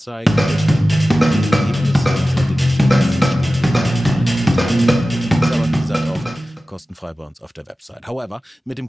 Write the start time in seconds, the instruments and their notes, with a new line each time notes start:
0.26 fingered electric bass G#1, kick, closed hi-hat
0.38 cross-stick
0.48 fingered electric bass G#1, closed hi-hat
0.58 closed hi-hat
0.68 kick, closed hi-hat
0.80 fingered electric bass G#1
0.89 closed hi-hat
1.00 closed hi-hat
1.10 fingered electric bass D#2, kick, closed hi-hat
1.21 cross-stick
1.31 fingered electric bass G#2, closed hi-hat
1.43 closed hi-hat
1.52 kick, cross-stick, closed hi-hat
1.64 fingered electric bass F#1
1.73 closed hi-hat
1.84 closed hi-hat
1.95 fingered electric bass F1, kick, closed hi-hat
2.06 cross-stick
2.16 fingered electric bass F1, closed hi-hat
2.26 closed hi-hat
2.37 kick, closed hi-hat
2.48 fingered electric bass F1
2.58 closed hi-hat
2.69 closed hi-hat
2.79 fingered electric bass C2, kick, closed hi-hat
2.91 cross-stick
3.01 fingered electric bass F2, closed hi-hat
3.12 closed hi-hat
3.22 kick, cross-stick, closed hi-hat
3.32 fingered electric bass F1
3.43 closed hi-hat
3.54 closed hi-hat
3.63 fingered electric bass A#1, kick, closed hi-hat
3.75 cross-stick
3.85 fingered electric bass A#1, closed hi-hat
3.95 closed hi-hat
4.05 kick, closed hi-hat
4.16 fingered electric bass A#1
4.26 closed hi-hat
4.37 closed hi-hat
4.47 fingered electric bass F2, kick, closed hi-hat
4.58 cross-stick
4.68 fingered electric bass A#2, closed hi-hat
4.79 closed hi-hat
4.88 kick, cross-stick, closed hi-hat
5.01 fingered electric bass A#1
5.10 closed hi-hat
5.21 closed hi-hat
5.31 fingered electric bass D#2, kick, closed hi-hat
5.42 cross-stick
5.52 fingered electric bass D#2, closed hi-hat
5.63 closed hi-hat
5.73 kick, closed hi-hat
5.84 fingered electric bass D#2
5.94 cross-stick, closed hi-hat
6.05 closed hi-hat
6.15 fingered electric bass A#1, kick, closed hi-hat
6.25 cross-stick
6.35 fingered electric bass D#3, closed hi-hat
6.47 closed hi-hat
6.57 kick, cross-stick, closed hi-hat
6.68 fingered electric bass D#2
6.78 closed hi-hat
6.89 cross-stick, closed hi-hat